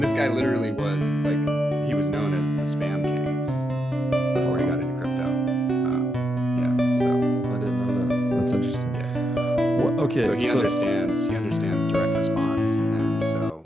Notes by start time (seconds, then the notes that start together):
Already playing: A2 C#4
0.04 E4
0.41 C#4
0.78 D3
1.01 A3
1.25 D4
1.47 D5
1.71 F#4
1.93 D4
2.13 D3
2.36 A3
2.58 D4
2.82 D5
3.04 F#4
3.26 D4
3.48 C3
3.70 C4
3.92 D4
4.12 D5
4.36 F#4
4.59 D4
4.82 C3
5.04 C4
5.26 D4
5.47 D5
5.69 F#4
5.92 D4
6.14 B2
6.37 B3
6.58 D4
6.79 D5
7.00 G4
7.22 D4
7.44 B2
7.67 B3
7.89 D4
8.10 D5
8.31 G4
8.52 D4
8.74 B2
8.94 B3
9.15 D4
9.37 D5
9.58 E4
9.79 D4
10.02 B2
10.24 B3
10.44 D4
10.64 D5
10.87 E4
11.09 D4
11.29 A2
11.51 E3
11.72 C#4
11.95 C#5
12.15 E4
12.37 C#4
12.57 A2
12.79 E3
12.99 C#4
13.22 C#5
13.42 E4